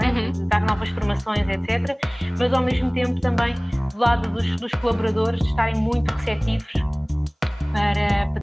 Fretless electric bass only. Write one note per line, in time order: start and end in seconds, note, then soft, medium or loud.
0.01 0.48 F2 medium
0.52 0.98 F2 medium
1.02 1.17 C2 loud
1.36 1.64 F2 medium
1.69 1.85 F2 medium
2.21 2.67 F2 medium
2.71 3.18 F2 medium
3.23 3.68 F2 medium
3.73 3.87 C2 loud
4.06 4.34 F2 medium
4.39 4.54 F2 medium
4.90 5.36 F2 loud
5.41 5.88 D2 loud
5.93 6.38 D2 medium
6.41 6.56 A1 loud
6.75 7.04 D2 medium
7.09 7.24 D2 medium
7.61 8.06 D2 loud
8.10 8.41 D2 medium